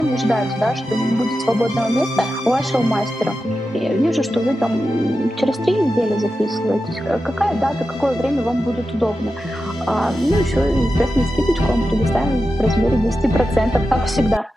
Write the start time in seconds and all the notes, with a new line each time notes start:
0.02 C3 C4 G4 G5
0.23 C4
0.45 G3 C4 G4
0.67 E3
0.87 C3 C4 G4 B5
1.09 G3
1.17 B5
1.30 C4 G4
1.45 C6
1.52 G3
1.73 C3 C4 G4 D6
2.16 G3 C4 G4
2.59 C3 C4 G4 C6
2.81 E3
3.02 C4 G4
3.24 E3
3.45 A2 A3 C4 A4 C5
3.67 A4
3.88 C4 E4 A4
4.09 C4
4.31 A2 A3 C4 A4 E5
4.52 E4
4.58 E5
4.74 C4 A4
4.88 G5
4.95 E4
5.16 A2 A3 C4 A4 A5
5.59 C4 E4 A4
6.02 A2 A3 C4 A4
6.24 C4
6.45 C4 A4
6.67 C4
6.88 E2 E3 B3 G4 E5, cymbal swell
7.09 E4
7.31 B3 G4
7.53 G3
7.73 E2 E3 B3 G4
7.95 B3
8.16 B3 E4 G4
8.38 B3
8.59 E2 E3 B3 G4
9.02 B3 G4 E5
9.45 E2 E3 B3 G4
9.66 G3
9.88 B3 E4 G4
10.10 G3
10.30 E1 E2 E3 G3 B3 G4 E5 B5, taiko, sub drop
10.52 E2 G3 E4 G4 E5
10.73 E1 E2 E3 G3 B3 G4 E5
10.95 E2 E3 G3 G4 E5, taiko
11.16 E1 E2 E3 G3 B3 G4 E5
11.38 E2
11.59 E1 E2 E3 G3 G4 E5, taiko
11.80 E2 E3 G3 B3 G4 E5
12.01 E1 E2 E3 G3 G4 E5 G5
12.23 E2 G3 G4 E5
12.45 E2
12.66 E2 E3 G3 G4 E5
12.87 E1 E2 G3 E4 G4 E5 A5
13.09 E2 G3 E4 G4 E5
13.30 E1 E2 E3 G3 G4 E5, taiko
13.51 E2 G3 G4 E5
13.72 E1 E2 E3 G3 B3 G4 E5 G5, taiko
13.94 E2 G3 E4 G4 E5
14.16 E1 E2 E3 G3 B3 G4 E5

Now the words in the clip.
не ждать, да, что не будет свободного места у вашего мастера. Вижу, что вы там через три недели записываетесь. Какая дата, какое время вам будут удобны? А, ну, еще, естественно, скидочку вам предоставим в размере 10%, как всегда.